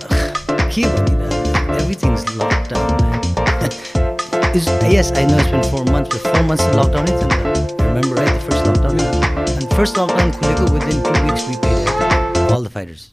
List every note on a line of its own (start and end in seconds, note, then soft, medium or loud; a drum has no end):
0.01 closed hi-hat medium
0.11 0.21 D2 loud
0.11 0.22 D3 medium
0.11 0.22 F4 medium
0.11 0.22 C5 medium
0.11 0.22 D5 medium
0.11 0.22 E5 loud
0.11 kick loud
0.11 closed hi-hat medium
0.35 open hi-hat loud
0.35 high woodblock medium
0.49 0.63 D3 loud
0.49 0.63 F4 medium
0.49 0.63 C5 medium
0.49 0.63 D5 medium
0.49 0.63 E5 loud
0.49 closed hi-hat medium
0.59 kick loud
0.59 clap loud
0.59 closed hi-hat medium
0.73 closed hi-hat soft
0.83 0.93 D2 medium
0.83 1.28 D3 medium
0.83 1.28 F4 medium
0.83 1.28 C5 medium
0.83 1.28 D5 medium
0.83 1.28 E5 loud
0.83 open hi-hat loud
0.97 1.04 G2 loud
0.97 closed hi-hat medium
1.07 1.39 A1 medium
1.07 kick loud
1.07 closed hi-hat medium
1.31 1.65 D3 medium
1.31 1.66 F4 medium
1.31 1.65 C5 medium
1.31 1.65 D5 medium
1.31 1.66 F5 medium
1.31 open hi-hat loud
1.45 1.74 D2 medium
1.45 open hi-hat medium
1.55 kick loud
1.55 clap loud
1.55 closed hi-hat medium
1.69 1.77 D3 medium
1.69 1.77 F4 medium
1.69 1.77 C5 medium
1.69 1.77 D5 medium
1.69 1.77 E5 loud
1.79 1.89 C2 medium
1.79 open hi-hat loud
1.93 closed hi-hat medium
2.03 2.13 A#1 loud
2.03 2.14 A#3 loud
2.03 2.14 A4 medium
2.03 2.14 A#4 medium
2.03 2.14 C5 medium
2.03 12.57 C5 medium
2.03 2.14 D5 loud
2.03 kick loud
2.03 closed hi-hat medium
2.27 open hi-hat loud
2.27 high woodblock medium
2.41 2.55 A#3 loud
2.41 2.55 A4 medium
2.41 2.55 A#4 medium
2.41 2.55 C5 medium
2.41 2.55 D5 loud
2.41 closed hi-hat medium
2.51 kick loud
2.51 clap loud
2.51 closed hi-hat medium
2.65 12.57 F4 medium
2.65 closed hi-hat soft
2.75 2.85 A#1 medium
2.75 3.21 A#3 medium
2.75 3.21 A4 medium
2.75 3.21 A#4 medium
2.75 3.21 C5 medium
2.75 3.21 D5 loud
2.75 open hi-hat loud
2.89 2.96 D2 loud
2.89 12.57 A5 medium
2.89 closed hi-hat soft
2.99 3.17 A#2 loud
2.99 kick loud
2.99 closed hi-hat medium
3.13 clap soft
3.23 3.33 F2 loud
3.23 open hi-hat loud
3.37 3.44 A#1 medium
3.37 3.45 A#3 medium
3.37 3.45 A4 medium
3.37 3.45 A#4 medium
3.37 3.45 C5 medium
3.37 3.45 D5 loud
3.37 closed hi-hat medium
3.47 3.64 A#3 medium
3.47 3.64 A4 medium
3.47 3.64 A#4 medium
3.47 3.64 C5 medium
3.47 3.64 F5 medium
3.47 kick loud
3.47 clap loud
3.47 closed hi-hat medium
3.61 3.68 A#2 medium
3.61 closed hi-hat soft
3.71 open hi-hat loud
3.85 open hi-hat medium
3.95 4.05 F2 loud
3.95 4.06 F3 medium
3.95 4.06 F4 medium
3.95 4.06 A4 medium
3.95 4.06 C5 medium
3.95 4.06 E5 loud
3.95 kick loud
3.95 closed hi-hat medium
3.95 shaker soft
4.19 open hi-hat loud
4.19 high woodblock medium
4.19 shaker medium
4.33 4.47 F3 loud
4.33 4.47 F4 medium
4.33 4.47 A4 medium
4.33 4.47 C5 medium
4.33 4.47 E5 loud
4.33 closed hi-hat medium
4.33 shaker soft
4.43 kick loud
4.43 clap loud
4.43 closed hi-hat medium
4.43 shaker soft
4.57 closed hi-hat soft
4.67 4.77 F2 medium
4.67 5.12 F3 medium
4.67 5.12 F4 medium
4.67 5.12 A4 medium
4.67 5.12 C5 medium
4.67 5.12 E5 loud
4.67 open hi-hat loud
4.67 shaker medium
4.81 4.88 A2 loud
4.81 closed hi-hat medium
4.81 shaker soft
4.91 5.23 C2 medium
4.91 kick loud
4.91 closed hi-hat medium
4.91 shaker soft
5.05 shaker soft
5.15 5.50 F3 medium
5.15 5.49 F4 medium
5.15 5.49 A4 medium
5.15 5.49 C5 medium
5.15 5.49 F5 medium
5.15 open hi-hat loud
5.15 shaker medium
5.29 5.58 F2 medium
5.29 open hi-hat medium
5.29 shaker soft
5.39 kick loud
5.39 clap loud
5.39 closed hi-hat medium
5.39 shaker soft
5.53 5.61 F3 loud
5.53 5.61 F4 medium
5.53 5.61 A4 medium
5.53 5.61 C5 medium
5.53 5.61 E5 loud
5.63 5.73 C2 medium
5.63 open hi-hat loud
5.63 shaker medium
5.77 closed hi-hat medium
5.77 shaker soft
5.87 5.97 F2 loud
5.87 5.98 F3 medium
5.87 5.98 F4 medium
5.87 5.98 A4 medium
5.87 5.98 C5 medium
5.87 5.98 E5 loud
5.87 kick loud
5.87 closed hi-hat medium
5.87 shaker soft
6.11 open hi-hat loud
6.11 high woodblock medium
6.11 shaker medium
6.25 6.39 F3 loud
6.25 6.39 F4 medium
6.25 6.39 A4 medium
6.25 6.39 C5 medium
6.25 6.39 E5 loud
6.25 closed hi-hat medium
6.25 shaker soft
6.35 kick loud
6.35 clap loud
6.35 closed hi-hat medium
6.35 shaker soft
6.49 closed hi-hat soft
6.59 6.69 F2 medium
6.59 7.04 F3 medium
6.59 7.04 F4 medium
6.59 7.04 A4 medium
6.59 7.04 C5 medium
6.59 7.04 E5 loud
6.59 open hi-hat loud
6.59 shaker medium
6.73 6.80 A2 loud
6.73 closed hi-hat medium
6.73 shaker soft
6.83 7.01 F1 loud
6.83 kick loud
6.83 closed hi-hat medium
6.83 shaker soft
6.97 clap soft
6.97 shaker soft
7.07 7.17 C2 medium
7.07 7.41 F3 medium
7.07 7.41 F4 medium
7.07 7.42 A4 medium
7.07 7.41 C5 medium
7.07 7.41 F5 medium
7.07 open hi-hat loud
7.07 shaker medium
7.21 7.28 C2 medium
7.21 closed hi-hat medium
7.21 shaker soft
7.31 7.49 F1 loud
7.31 kick loud
7.31 clap loud
7.31 closed hi-hat medium
7.31 shaker soft
7.45 7.53 D3 medium
7.45 7.53 F4 medium
7.45 7.53 A4 medium
7.45 7.53 C5 medium
7.45 7.53 E5 loud
7.55 7.65 D2 medium
7.55 open hi-hat loud
7.55 shaker medium
7.69 closed hi-hat medium
7.69 shaker soft
7.79 7.89 D2 loud
7.79 7.90 D3 medium
7.79 7.90 F4 medium
7.79 7.90 C5 medium
7.79 7.90 D5 medium
7.79 7.90 E5 loud
7.79 kick loud
7.79 closed hi-hat medium
7.79 shaker soft
8.03 open hi-hat loud
8.03 high woodblock medium
8.03 shaker medium
8.17 8.31 D3 loud
8.17 8.31 F4 medium
8.17 8.31 C5 medium
8.17 8.31 D5 medium
8.17 8.31 E5 loud
8.17 closed hi-hat medium
8.17 shaker soft
8.27 kick loud
8.27 clap loud
8.27 closed hi-hat medium
8.27 shaker soft
8.41 closed hi-hat soft
8.51 8.61 D2 medium
8.51 8.96 D3 medium
8.51 8.97 F4 medium
8.51 8.97 C5 medium
8.51 8.97 D5 medium
8.51 8.97 E5 loud
8.51 open hi-hat loud
8.51 shaker medium
8.65 8.72 G2 loud
8.65 closed hi-hat medium
8.65 shaker soft
8.75 9.07 A1 medium
8.75 kick loud
8.75 closed hi-hat medium
8.75 shaker soft
8.89 shaker soft
8.99 9.33 D3 medium
8.99 9.33 F4 medium
8.99 9.33 C5 medium
8.99 9.33 D5 medium
8.99 9.33 F5 medium
8.99 open hi-hat loud
8.99 shaker medium
9.13 9.42 D2 medium
9.13 open hi-hat medium
9.13 shaker soft
9.23 kick loud
9.23 clap loud
9.23 closed hi-hat medium
9.23 shaker soft
9.37 9.45 D3 loud
9.37 9.45 F4 medium
9.37 9.45 C5 medium
9.37 9.45 D5 medium
9.37 9.45 E5 loud
9.47 9.57 C2 medium
9.47 open hi-hat loud
9.47 shaker medium
9.61 closed hi-hat medium
9.61 shaker soft
9.71 9.81 A#1 loud
9.71 9.82 A#3 loud
9.71 9.82 A4 medium
9.71 9.82 A#4 medium
9.71 9.82 C5 medium
9.71 9.82 D5 loud
9.71 kick loud
9.71 closed hi-hat medium
9.71 shaker soft
9.95 open hi-hat medium
9.95 high woodblock medium
9.95 shaker medium
10.09 10.23 A#3 loud
10.09 10.23 A4 medium
10.09 10.23 A#4 medium
10.09 10.23 C5 medium
10.09 10.23 D5 loud
10.09 closed hi-hat medium
10.09 shaker soft
10.19 kick loud
10.19 clap loud
10.19 closed hi-hat medium
10.19 shaker soft
10.33 closed hi-hat soft
10.33 shaker soft
10.43 10.53 A#1 medium
10.43 10.88 A#3 medium
10.43 10.89 A4 medium
10.43 10.89 A#4 medium
10.43 10.89 C5 medium
10.43 10.89 D5 loud
10.43 open hi-hat loud
10.43 shaker medium
10.57 10.64 D2 loud
10.57 closed hi-hat medium
10.57 shaker soft
10.67 10.77 A#1 medium
10.67 kick loud
10.67 closed hi-hat medium
10.67 shaker soft
10.81 clap soft
10.81 closed hi-hat soft
10.81 shaker soft
10.91 11.01 A#1 medium
10.91 open hi-hat loud
10.91 shaker medium
11.05 11.13 A#3 medium
11.05 11.13 A4 medium
11.05 11.13 A#4 medium
11.05 11.13 C5 medium
11.05 11.13 D5 loud
11.05 closed hi-hat medium
11.05 shaker soft
11.15 11.32 A#3 medium
11.15 11.32 A4 medium
11.15 11.32 A#4 medium
11.15 11.32 C5 medium
11.15 11.32 F5 medium
11.15 kick loud
11.15 clap loud
11.15 closed hi-hat medium
11.15 shaker soft
11.29 11.36 A#1 medium
11.29 high woodblock medium
11.29 shaker soft
11.39 open hi-hat loud
11.39 shaker medium
11.53 closed hi-hat medium
11.53 shaker soft
11.63 11.73 F2 loud
11.63 11.74 F3 medium
11.63 11.74 F4 medium
11.63 11.74 A4 medium
11.63 11.74 C5 medium
11.63 11.74 E5 loud
11.63 kick loud
11.63 closed hi-hat medium
11.63 crash loud
11.63 impact medium
11.63 shaker soft
11.77 closed hi-hat soft
11.87 12.35 A4 loud
11.87 clap medium
11.87 open hi-hat loud
11.87 high woodblock medium
11.87 shaker medium
12.01 12.15 F3 loud
12.01 12.15 F4 medium
12.01 12.15 A4 medium
12.01 12.15 C5 medium
12.01 12.15 E5 loud
12.01 shaker soft
12.11 kick loud
12.11 clap loud
12.11 closed hi-hat medium
12.11 shaker soft
12.35 12.45 F2 medium
12.35 12.57 F3 medium
12.35 12.57 F4 medium
12.35 12.57 A4 medium
12.35 12.57 C5 medium
12.35 12.57 E5 loud
12.35 open hi-hat loud
12.35 shaker medium
12.49 12.56 A2 loud
12.49 closed hi-hat medium
12.49 shaker soft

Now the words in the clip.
के भनिरह everything is lockdown man is yes I know it's been four months four months त लकडाउनै थियो नि त remember right the first lockdown Yeah. And first lockdown खुलेको within two weeks we paid everybody, all the fighters.